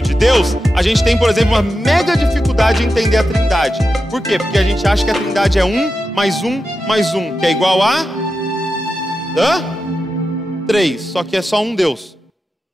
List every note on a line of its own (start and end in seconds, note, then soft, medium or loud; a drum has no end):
0.00 0.93 A3 medium
0.00 0.58 D4 medium
0.00 0.58 F4 medium
0.00 0.58 A4 loud
0.05 kick loud
0.05 closed hi-hat medium
0.05 shaker medium
0.20 0.54 C2 medium
0.20 0.32 A5 medium
0.20 shaker medium
0.35 cross-stick medium
0.35 clap medium
0.35 high bongo medium
0.35 shaker medium
0.50 high bongo medium
0.50 shaker medium
0.65 0.88 D2 medium
0.65 0.78 D4 medium
0.65 0.78 F4 medium
0.65 0.78 A4 medium
0.65 kick loud
0.65 closed hi-hat medium
0.65 low bongo medium
0.65 shaker medium
0.80 shaker medium
0.95 1.29 E2 loud
0.95 1.08 B3 loud
0.95 1.08 E4 medium
0.95 3.33 G4 medium
0.95 1.08 G4 loud
0.95 1.19 E5 loud
0.95 kick loud
0.95 shaker medium
1.10 shaker medium
1.25 closed hi-hat medium
1.25 shaker medium
1.40 1.63 F2 medium
1.40 1.53 B3 medium
1.40 1.53 E4 medium
1.40 1.53 G4 medium
1.40 1.52 F5 medium
1.40 kick loud
1.40 shaker medium
1.55 cross-stick loud
1.55 shaker medium
1.70 shaker soft
1.85 1.97 E2 medium
1.85 1.98 B3 medium
1.85 1.98 E4 medium
1.85 1.98 G4 medium
1.85 1.97 G5 medium
1.85 closed hi-hat medium
1.85 shaker soft
2.00 2.12 G5 medium
2.00 cross-stick loud
2.00 shaker medium
2.15 2.49 C2 loud
2.15 2.98 C4 medium
2.15 2.98 E4 medium
2.15 2.98 G4 loud
2.15 2.27 E5 medium
2.15 kick medium
2.15 shaker medium
2.30 shaker medium
2.45 kick loud
2.45 closed hi-hat medium
2.45 shaker medium
2.60 2.94 D2 loud
2.60 2.72 G5 medium
2.60 cross-stick loud
2.60 shaker medium
2.75 clap medium
2.75 shaker medium
2.90 shaker medium
3.05 3.28 C2 loud
3.05 3.18 C4 medium
3.05 3.18 E4 medium
3.05 3.18 G4 medium
3.05 closed hi-hat medium
3.05 shaker medium
3.20 cross-stick loud
3.20 shaker medium
3.35 3.48 C4 medium
3.35 3.48 E4 medium
3.35 3.48 A4 loud
3.35 3.59 E5 loud
3.35 kick loud
3.35 shaker medium
3.50 shaker medium
3.65 closed hi-hat medium
3.65 shaker medium
3.80 3.93 C4 medium
3.80 3.93 E4 medium
3.80 3.93 A4 medium
3.80 3.92 G5 medium
3.80 kick loud
3.80 shaker medium
3.95 cross-stick loud
3.95 shaker medium
4.10 shaker soft
4.25 4.38 C4 medium
4.25 4.38 E4 medium
4.25 4.38 A4 medium
4.25 4.37 A5 medium
4.25 closed hi-hat medium
4.25 shaker soft
4.40 4.52 A5 medium
4.40 cross-stick loud
4.40 shaker medium
4.55 5.65 D4 loud
4.55 5.65 F4 medium
4.55 5.66 A4 loud
4.55 4.67 F5 medium
4.55 kick loud
4.55 shaker medium
4.70 shaker medium
4.85 kick loud
4.85 closed hi-hat medium
4.85 shaker medium
5.00 5.12 A5 medium
5.00 shaker medium
5.15 cross-stick medium
5.15 clap medium
5.15 shaker medium
5.30 shaker medium
5.45 kick loud
5.45 closed hi-hat medium
5.45 shaker medium
5.60 shaker medium
5.75 8.13 G4 medium
5.75 5.99 E5 loud
6.20 6.32 G5 medium
6.65 6.77 F5 medium
6.80 6.92 E5 medium
6.95 7.07 E5 medium
7.40 7.52 G5 medium
8.15 11.31 E3 medium
8.15 11.31 C4 medium
8.15 11.31 A4 medium
8.15 9.91 A5 medium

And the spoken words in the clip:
de Deus, a gente tem, por exemplo, uma mega dificuldade em entender a Trindade. Por quê? Porque a gente acha que a Trindade é um mais um mais um, que é igual a hã? três, só que é só um Deus.